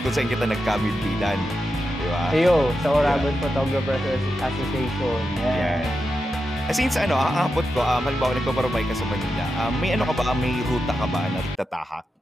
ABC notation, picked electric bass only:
X:1
M:4/4
L:1/8
Q:1/4=124
K:A
V:1 name="Picked electric bass" clef=bass
A,,, A,,, A,,, A,,, A,,, F,,, A,,, G,,, | G,,,2 G,,,2 G,,, C,, G,,, =G,,, | =G,,, G,,, G,,, G,,, G,,, E,,, G,,, G,,, | D,,2 D,,2 D,, F,, D, D,, |
A,,, A,,, A,,, A,,, A,,, F,,, =G,,, ^G,,, | G,,,2 G,,,2 G,,, C,, G,, =G,,, |]